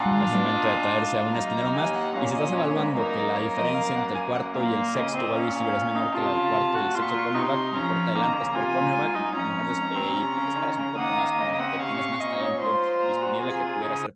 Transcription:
Already playing: cello A#2, viola D4, violin F4 F#5
0.13 violin F5
0.33 cello B2, violin D5
0.53 cello A#2, violin D#5
0.94 cello G#2, violin F5
1.34 cello F#2, viola A#3, violin D#4 A#5
1.75 cello D#2, violin G#5
1.95 violin F#5
2.15 cello A#2, viola A#3, violin C#4 F5
2.35 violin D#5
2.55 violin C#5
2.76 cello G#2, violin B4
2.95 cello F#2, violin D#4 A#4
3.35 violin A#4 C#5
3.54 cello F2, violin D#5
3.74 cello F#2, violin F5
3.96 violin F#5
4.15 violin G#5
4.35 violin F#5
4.55 cello A#2, viola A#3, violin F5
4.94 cello C#3, violin D#5
5.15 cello A#2, viola C4
5.35 viola C#4, violin F5
5.95 viola D#4
6.14 cello C3, viola F4, violin A5
6.34 cello C#3
6.54 cello C3
6.74 cello A2, viola F#4
6.94 cello A#2, viola F4, violin C6
7.02 violin C#6
7.10 violin C6
7.19 violin C#6
7.26 violin C6
7.34 cello C3, viola D#4, violin C#6
7.43 violin C6
7.75 cello F3, viola C#4, violin A#5
8.15 cello D#3, viola A#3
8.35 cello C#3
8.55 cello C3, viola F4, violin G#5
8.75 cello A#2
8.95 cello G#2
9.15 cello F#2, viola D#4
9.35 cello F2, viola C#4, violin A#5
9.75 cello G#2
9.96 cello A#2, viola C4
10.16 cello C3, viola C#4
10.36 cello C#3
10.56 cello D#3
10.77 cello C#3
10.98 cello D#3, viola A#3, violin F#5 D#6
11.18 violin F5
11.38 cello C#3, violin D#5
11.59 viola C4, violin F#5
11.79 cello C3, viola C#4, violin F5 C#6
12.20 cello A#2, violin D#5
12.40 viola D#4, violin C#5
12.60 cello G#2, viola F4, violin C5 C6
13.01 cello A#2, violin A#5
13.21 viola F#4
13.41 cello C3, viola F4, violin G#4 G#5
13.82 cello C#3, viola D#4

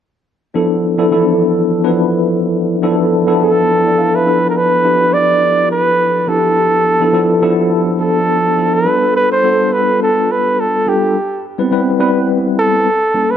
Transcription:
0.54 tine electric piano F3 B3 D4 E4 A4
0.98 tine electric piano F3 B3 D4 E4 A4
1.11 tine electric piano E3 B3 D4 E4 A4
1.18 tine electric piano F3
1.84 tine electric piano F3 B3 D4 E4 B4
2.82 tine electric piano F3 B3 D4 E4 A4
3.27 tine electric piano F3 B3 D4 E4 A4
3.43 flugelhorn A4
3.85 tine electric piano A4 D5
3.98 tine electric piano B4 F5
4.14 flugelhorn B4, tine electric piano E5 A5
4.26 tine electric piano F3 B3 D4 E4 A4
4.50 flugelhorn A#4
4.57 flugelhorn B4
4.83 tine electric piano F3 B3 D4 E4 G4
5.13 flugelhorn D5
5.71 flugelhorn B4
6.27 tine electric piano F3 B3 D4 E4 G4, flugelhorn A4
7.00 tine electric piano F3 B3 D4 E4 A4
7.12 tine electric piano F3 B3 D4 E4 A4
7.42 tine electric piano F3 B3 D4 E4 A4
8.00 flugelhorn A4
8.57 tine electric piano F3 B3 D4 E4 A4
8.74 flugelhorn B4
8.85 tine electric piano G3 B3 D4 F4 A4
9.16 flugelhorn B4
9.32 flugelhorn C5
9.43 tine electric piano G3 B3 D4 F4 A4
9.73 flugelhorn B4
10.03 flugelhorn A4
10.31 flugelhorn B4
10.60 flugelhorn A4
10.86 tine electric piano G3 B3 D4 F4 A4, flugelhorn G4
11.58 tine electric piano G3 B3 C4 E4 B4
11.71 tine electric piano G3 B3 C4 E4 B4
11.99 tine electric piano G3 B3 C4 E4 B4
12.59 flugelhorn A4
13.14 tine electric piano G3 A#3 C#4 E4 A4
13.31 flugelhorn B4

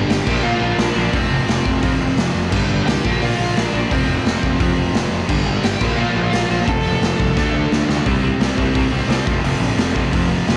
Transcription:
Already playing: distorted electric guitar G2 D3 G3
0.10 picked electric bass G1, lead electric guitar G4 G5, snare, open hi-hat
0.26 picked electric bass A#1, distorted electric guitar A#2 F3 A#3, kick, crash
0.43 picked electric bass A#2, lead electric guitar F4 F5
0.61 picked electric bass A#1
0.78 picked electric bass A#1, lead electric guitar D4 D5, snare, open hi-hat
0.95 picked electric bass A#1, distorted electric guitar A#2 F3 A#3
1.13 picked electric bass F1, distorted electric guitar F2 C3 F3, lead electric guitar C4 C5, kick, open hi-hat
1.30 picked electric bass F1
1.48 picked electric bass F1, snare, open hi-hat
1.65 picked electric bass F1, kick
1.82 distorted electric guitar F2 C3 F3, picked electric bass F2, kick, open hi-hat
2.00 picked electric bass F1
2.17 picked electric bass F1, snare, open hi-hat
2.34 picked electric bass F1
2.51 picked electric bass G1, distorted electric guitar G2 D3 G3, kick, crash
2.70 picked electric bass G1
2.86 picked electric bass C2, lead electric guitar G4 G5, snare, open hi-hat
3.04 picked electric bass A#1, distorted electric guitar A#2 F3 A#3, kick
3.22 picked electric bass A#2, lead electric guitar F4 F5, open hi-hat
3.39 picked electric bass A#1
3.56 picked electric bass A#1, lead electric guitar D4 D5, snare, open hi-hat
3.72 picked electric bass A#1, distorted electric guitar A#2 F3 A#3
3.90 picked electric bass F1, distorted electric guitar F2 C3 F3, lead electric guitar C4 C5, kick, open hi-hat
4.08 picked electric bass F1
4.25 picked electric bass F1, snare, open hi-hat
4.43 picked electric bass F1, kick
4.58 distorted electric guitar F2 C3 F3, picked electric bass F2, kick, open hi-hat
4.77 picked electric bass F1
4.94 picked electric bass F1, snare, open hi-hat
5.11 picked electric bass F1
5.28 picked electric bass G1, distorted electric guitar G2 D3 G3, kick, crash
5.46 picked electric bass G1
5.63 picked electric bass G1, lead electric guitar G4 G5, snare, open hi-hat
5.79 picked electric bass A#1, distorted electric guitar A#2 F3 A#3, kick, crash
5.96 picked electric bass A#2, lead electric guitar F4 F5
6.15 picked electric bass A#1
6.30 picked electric bass A#1, lead electric guitar F4 F5, snare, open hi-hat
6.49 picked electric bass A#1, distorted electric guitar A#2 F3 A#3
6.65 picked electric bass F1, distorted electric guitar F2 C3 F3, lead electric guitar A4 A5, kick, open hi-hat
6.84 picked electric bass F1
7.02 picked electric bass F1, snare, open hi-hat
7.20 picked electric bass C2, kick
7.36 picked electric bass D2, distorted electric guitar D3 A3 D4, kick, snare
7.54 picked electric bass D2
7.72 picked electric bass D2, snare
7.89 picked electric bass D2, snare
8.05 picked electric bass C2, distorted electric guitar C3 G3 C4, kick, open hi-hat
8.23 picked electric bass C2, distorted electric guitar C3 G3 C4
8.40 picked electric bass C2, distorted electric guitar C3 G3 C4, snare, open hi-hat
8.57 picked electric bass C2, distorted electric guitar C3 G3 C4, kick
8.75 picked electric bass C2, distorted electric guitar C3 G3 C4, kick, open hi-hat
8.92 picked electric bass C2, distorted electric guitar C3 G3 C4
9.09 picked electric bass C2, distorted electric guitar C3 G3 C4, snare, open hi-hat
9.26 picked electric bass F1, distorted electric guitar F2 C3 F3, kick
9.43 picked electric bass F1, distorted electric guitar F2 C3 F3, open hi-hat
9.60 picked electric bass A#1, distorted electric guitar F2 C3 F3
9.77 picked electric bass F1, distorted electric guitar F2 C3 F3, snare, open hi-hat
9.95 distorted electric guitar F2 C3 F3, kick
10.12 picked electric bass F1, distorted electric guitar F2 C3 F3, kick, open hi-hat
10.30 distorted electric guitar F2 C3 F3
10.47 picked electric bass F1, distorted electric guitar F2 C3 F3, snare, open hi-hat

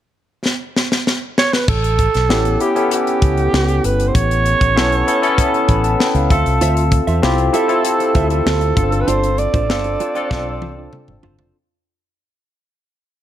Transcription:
0.46 snare
0.76 snare
0.92 snare
1.07 snare
1.38 alto saxophone C#5, snare
1.53 alto saxophone B4, snare
1.68 fingered electric bass A1, alto saxophone A4, kick, crash
1.84 closed hi-hat
1.99 kick, closed hi-hat
2.14 fingered electric bass B1, snare, closed hi-hat
2.29 fingered electric bass A1, tine electric piano B3 C#4 E4 G4, snare
2.45 closed hi-hat
2.60 tine electric piano B3 C#4 E4 G4, alto saxophone G4, closed hi-hat
2.75 tine electric piano B3 C#4 E4 A4, closed hi-hat
2.91 alto saxophone G4, closed hi-hat
3.07 closed hi-hat
3.22 fingered electric bass C#2, kick, closed hi-hat
3.37 closed hi-hat
3.53 fingered electric bass C#2, snare
3.68 closed hi-hat
3.84 fingered electric bass G1, alto saxophone B4, closed hi-hat
4.00 closed hi-hat
4.08 alto saxophone C5
4.15 fingered electric bass A1, alto saxophone C#5, kick, closed hi-hat
4.31 closed hi-hat
4.46 closed hi-hat
4.61 fingered electric bass A1, kick, closed hi-hat
4.76 fingered electric bass B1, tine electric piano B3 C#4 E4 A4, snare
4.92 closed hi-hat
5.07 tine electric piano B3 C#4 E4 A4, closed hi-hat
5.22 tine electric piano B3 C#4 E4 A4, closed hi-hat
5.38 kick, closed hi-hat
5.54 closed hi-hat
5.68 fingered electric bass A1, tine electric piano B5, kick, closed hi-hat
5.84 tine electric piano A5, closed hi-hat
6.00 tine electric piano G5, snare
6.15 fingered electric bass C#2, tine electric piano F5, closed hi-hat
6.30 fingered electric bass D2, tine electric piano C4 F4 A4 E5, kick, closed hi-hat
6.46 fingered electric bass C2, closed hi-hat
6.61 fingered electric bass D2, clean electric guitar F4 C5 E5, closed hi-hat
6.77 muted clean electric guitar stroke, closed hi-hat
6.92 muted clean electric guitar stroke, kick, closed hi-hat
7.07 fingered electric bass E2, clean electric guitar F4 C5 E5, closed hi-hat
7.22 fingered electric bass C2, tine electric piano C4 E4 F4 G4, muted clean electric guitar stroke, snare
7.38 muted clean electric guitar stroke, closed hi-hat
7.52 tine electric piano C4 E4 F4 A4, clean electric guitar F4 C5 E5, alto saxophone A4, closed hi-hat
7.68 tine electric piano C4 E4 F4 A4, clean electric guitar F4 C5 E5, closed hi-hat
7.85 muted clean electric guitar stroke, closed hi-hat
8.00 muted clean electric guitar stroke, closed hi-hat
8.15 fingered electric bass D2, clean electric guitar F4 C5 E5, kick, closed hi-hat
8.30 clean electric guitar F4 C5 E5, alto saxophone A4, closed hi-hat
8.46 fingered electric bass D2, muted clean electric guitar stroke, snare
8.61 muted clean electric guitar stroke, closed hi-hat
8.76 fingered electric bass G1, tine electric piano B3 D4 F4 A4, kick, closed hi-hat
8.83 tine electric piano C4
8.92 muted clean electric guitar stroke, closed hi-hat
9.01 alto saxophone B4
9.07 fingered electric bass G1, clean electric guitar D4 F4 D5, alto saxophone C5, closed hi-hat
9.23 muted clean electric guitar stroke, closed hi-hat
9.38 alto saxophone D5, muted clean electric guitar stroke, closed hi-hat
9.54 fingered electric bass A1, clean electric guitar D4 F4 C5, kick, closed hi-hat
9.69 fingered electric bass G1, tine electric piano C4 D4 F4 A4, muted clean electric guitar stroke, snare
9.84 muted clean electric guitar stroke, closed hi-hat
10.00 tine electric piano C4 D4 F4 C5, clean electric guitar D4 F4 C5, closed hi-hat
10.15 tine electric piano C4 D4 F4 A4, clean electric guitar D4 F4 C5, closed hi-hat
10.31 fingered electric bass B1, muted clean electric guitar stroke, kick, snare
10.46 muted clean electric guitar stroke
10.62 fingered electric bass C2, clean electric guitar D4 F4 C5, high tom
10.77 clean electric guitar D4 F4 D5
10.93 mid tom
11.08 fingered electric bass G1, muted clean electric guitar stroke, mid tom
11.23 fingered electric bass G1, clean electric guitar D4 F4 C5, floor tom
11.39 fingered electric bass F1, clean electric guitar D4 F4 C5, floor tom

